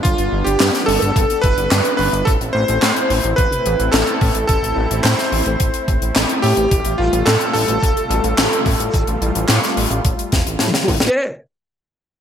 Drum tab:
HH |xx-xxxoxxxxxxxox|xx-xxxoxxxxxxxox|xx-xxxoxxxxxxxox|xx-xxxoxxxxxxxox|
CP |----x-------x---|----x-------x---|----x-------x---|----x-------x---|
SD |----oo------o---|----o-------o---|----oo------o---|----o-------o---|
BD |o-------o-o-----|o-------o-----o-|o-------o-o-----|o-------o-----o-|

HH |xxxxxxoxxxxxxxox|
CP |----x-----------|
SD |----oo----o-oo-o|
BD |o-------o-o---o-|